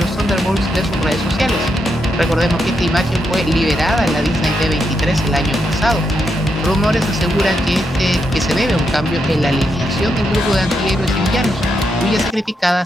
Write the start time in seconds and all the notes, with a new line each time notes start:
0.00 C1 C2 G2, kick, open hi-hat
0.18 C2 G2, kick
0.29 C2 G2, kick
0.37 C1 C2 G2, snare, open hi-hat
0.56 C1 C2 G2, kick
0.65 C2 G2
0.73 C1 C2 G2, kick, open hi-hat
0.84 kick
0.92 C1 C2 G2, kick
1.01 C2 G2, kick
1.11 C1 C2 G2, snare, open hi-hat
1.19 C2 G2
1.30 F1 C2 G2, kick
1.38 C2 G2, kick
1.48 D#1 D#2 A#2 D#3, kick, open hi-hat
1.66 D#1 D#2 A#2, kick
1.74 D#2 A#2, kick
1.85 D#1 D#2 A#2, snare, open hi-hat
2.04 D#1 D#2 A#2, kick
2.13 D#2 A#2
2.22 D#1 D#2 A#2, kick, open hi-hat
2.32 kick
2.41 D#1 D#2 A#2, kick
2.50 D#2 A#2, kick
2.59 D#1 D#2 A#2, snare, open hi-hat
2.69 D#2 A#2
2.78 D#1 D#2 A#2, kick
2.88 D#2 A#2, kick
2.96 D#1 D#2 A#2, kick, open hi-hat
3.15 D#2 A#2, kick
3.24 D#2 A#2, kick
3.33 D#1 D#2 A#2, snare, open hi-hat
3.50 D#1 D#2 A#2, kick
3.61 D#2 A#2
3.70 D#1 D#2 A#2, kick, open hi-hat
3.80 kick
3.89 D#1 D#2 A#2, kick
3.98 D#2 A#2, kick
4.07 D#1 D#2 A#2, snare, open hi-hat
4.17 D#2 A#2
4.26 G1 D#2 A#2, kick
4.35 D#2 A#2, kick
4.44 G#1 G#2 D#3 G#3, kick, open hi-hat
4.63 G#1 G#2 D#3, kick
4.72 G#2 D#3, kick
4.80 G#1 G#2 D#3, snare, open hi-hat
4.99 G#1 G#2 D#3, kick
5.08 G#2 D#3
5.17 G#1 G#2 D#3, kick, open hi-hat
5.27 kick
5.36 G#1 G#2 D#3, kick
5.44 G#2 D#3, kick
5.54 G#1 G#2 D#3, snare, open hi-hat
5.64 G#2 D#3
5.73 G#1 G#2 D#3, kick
5.82 G#2 D#3, kick
5.90 G#1 G#2 D#3, kick, open hi-hat
6.10 G#2 D#3, kick
6.19 G#2 D#3, kick
6.27 G#1 G#2 D#3, snare, open hi-hat
6.46 G#1 G#2 D#3, kick
6.56 G#2 D#3
6.64 G#1 G#2 D#3, kick, open hi-hat
6.75 kick
6.84 G#1 G#2 D#3, kick
6.92 G#2 D#3, kick
7.02 G#1 G#2 D#3, snare, open hi-hat
7.10 G#2 D#3
7.20 E1 G#2 D#3, kick
7.30 G#2 D#3, kick
7.39 F1 F2 C3 F3, kick, open hi-hat
7.58 F1 F2 C3, kick
7.67 F2 C3, kick
7.76 F1 F2 C3, snare, open hi-hat
7.95 F1 F2 C3, kick
8.04 F2 C3
8.13 F1 F2 C3, kick, open hi-hat
8.23 kick
8.32 F1 F2 C3, kick
8.40 F2 C3, kick
8.50 F1 F2 C3, snare, open hi-hat
8.59 F2 C3
8.68 F1 F2 C3, kick
8.78 F2 C3, kick
8.87 F1 F2 C3, kick, snare
9.06 F2 C3
9.14 F2 C3
9.23 F1 F2 C3, high tom
9.42 F1 F2 C3, high tom
9.52 F2 C3
9.61 F1 F2 C3, kick, mid tom
9.79 F1 F2 C3
9.88 F2 C3
9.97 F1 F2 C3, floor tom
10.06 F2 C3
10.16 F1 F2 C3, floor tom
10.24 F2 C3
10.34 C1 C2, kick, crash
10.53 C1 C2, kick, ride
10.71 D#1 D#2, snare, ride
10.89 C1 C2, kick, ride
11.07 G1 G2, kick, ride
11.26 G#1 G#2, kick, ride
11.44 C1 C2, snare, ride
11.63 C1 C2, kick, ride
11.81 A#1 A#2, kick, ride
12.01 ride
12.19 C1 C2, snare, ride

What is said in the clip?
los Thunderbolts de sus redes sociales. Recordemos que esta imagen fue liberada en la Disney D23 el año pasado. Rumores aseguran que, este, que se debe a un cambio en la alineación del grupo de antihéroes y villanos, cuya sacrificada